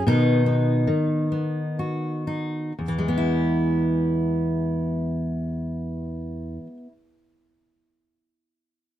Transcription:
steel-string acoustic guitar
0.07 B2 D#3 B3 D#4
0.46 B3
0.87 D#3
1.32 B3
1.79 F#4
2.27 D#4
2.79 E2
2.88 E3
2.98 G#3
3.08 B3
3.18 E4

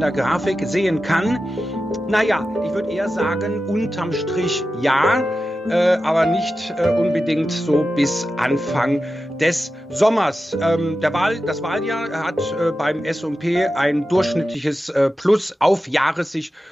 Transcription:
felt piano
Already playing: B1 G3 D4 E4 G5
0.00 D5
0.13 E4
0.29 D4 D5
0.43 G3 G5
0.61 D5
0.76 E4
0.94 D5
1.09 G3 G5
1.25 C2 A5
1.42 E4
1.57 C4 C5
1.73 A3 A5
1.91 C5
2.08 E4
2.22 C4 C5
2.39 A3 A5
2.55 C5 D5
2.70 E4
2.88 C5
3.05 A3 A5
3.20 G2 B4
3.82 D3
4.13 A4
4.27 F#4
4.42 G4
5.04 A2 C5
5.65 A3
6.22 F5
6.84 A#2 D5
7.44 F3
7.73 C5
8.03 A#4
8.51 C5
8.67 C3 D5
9.30 C4
9.90 D5
10.52 G2 B4
11.14 D3
11.43 A4
11.73 G4
12.38 A2 C5
12.98 D#3
13.55 F5
14.15 A#2 D5

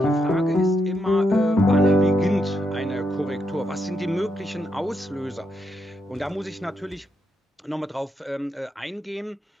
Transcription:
grand piano
Already playing: B3 D4 G4
0.04 D3
0.29 E3
0.54 F#3
1.06 G3
1.32 A3
1.57 G2
1.62 D3
1.67 B3
1.73 D4
1.79 G4
1.84 B4

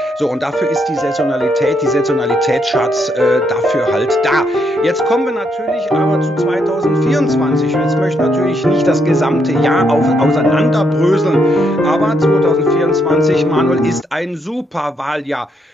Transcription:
grand piano
Already playing: D#5
0.52 A#4 D5
0.75 G5
0.97 C5 F5
1.19 D#5
1.40 A#4 D5
1.63 A4
1.86 G4
2.08 A4
2.30 A#4 G5
2.52 F5
2.73 G4 D#5
2.97 D5
3.19 A4 C5
3.42 A#4
3.64 C5 D#5
3.87 G4
4.08 A4 F5
4.31 F4
4.54 G4
4.77 A4
4.99 A#4 G5
5.45 F5
5.68 D#5
5.90 D#3 G4 G5
6.14 C5
6.37 F3 A#4
6.60 G#4
6.83 D#3 G4
7.06 D3
7.28 C3
7.51 D3
7.73 D#3 C5 F5
7.96 A#4
8.19 C3 G#4 D#5
8.41 G4
8.64 D3 F4 D5
8.87 D#3
9.09 F3 G#4
9.32 C3
9.55 D3 A#4 F5
9.64 G5
9.72 F5
9.78 A#2 G5
9.87 F5
9.95 G5
10.00 C3 F5
10.11 G5
10.18 D3 F5
10.44 D#3 C5 D#5
10.90 A#4
11.12 G#4
11.34 D3 F4 A#4
11.56 G3
11.78 F3 D4 C5
11.99 D#3
12.22 D3 G4 A#4
12.44 A4
12.66 F4 G4
12.88 A4
13.10 D#3 D#4 A#4
13.33 D3
13.55 C3 G4
13.77 A#2

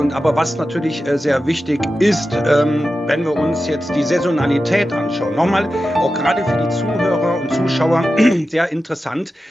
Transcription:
upright piano
Already playing: F2 C5
0.24 A#2 A#4
0.76 F3 A#3 D4
1.27 F2
1.79 A1 A2 G5
2.12 F5
2.32 A#2 D4 D5
2.83 F3 A#3 D4 D5
3.36 F2 A3 D#5
3.88 F3 A3 C4 D5
4.18 C5
4.39 A#2 D4 A#4
4.91 F3 A#3 D4 D5
5.22 C5
5.42 F2 A3
5.73 A4
5.84 D#5
5.95 F3 A3 D#4 A5
6.25 F5
6.36 D#5
6.46 A#2 D4 D5
6.88 D#5
6.99 F3 A#3 D4 D5
7.51 C3 E4 E5
8.03 E3 A#3 G4 D5

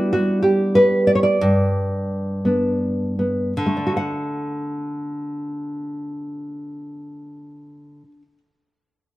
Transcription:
nylon-string guitar
Already playing: G3 B3 D4 E4 F#4
0.13 F#4
0.43 G4
0.75 B4
1.07 D5
1.15 C#5
1.23 D5
1.41 G2
2.45 B3 D4
3.19 B3
3.57 D3
3.66 A3
3.77 D4
3.87 F#4
3.97 F#5

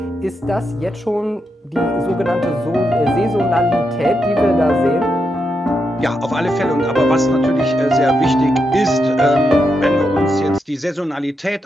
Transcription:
grand piano
Already playing: F2 A#4
0.42 A#1
1.76 A#1 A#2 A#3 D4 A#4
2.10 A#2
2.26 C5
2.43 A#2 D5
2.74 A#2 D#5
2.92 F5
3.07 A#1 A#2 G5
3.40 A#2 F5
3.56 F5
3.72 A#2 D5
4.05 A#2 F5
4.22 D#5
4.37 F2 F3 C4 D#4 D5
4.69 F3 C5
4.86 A#4
5.02 F3 A4
5.34 F3
5.66 A#1 A#2 D4
5.99 A#2
6.31 A#2
6.48 G4
6.63 A#2 A4
6.80 A#4
6.95 C2 C3 C4 D#4 C5
7.28 C3
7.44 D5
7.59 C3 D#5
7.91 C3 F5
8.09 G5
8.24 C2 C3 A5
8.56 C3 G5
8.72 G5
8.87 C3 D#5
9.19 C3 F5
9.36 D#5
9.51 G1 G2 B3 D4 D5
9.84 G2 C5
10.01 B4
10.16 G2 G4
10.49 G2

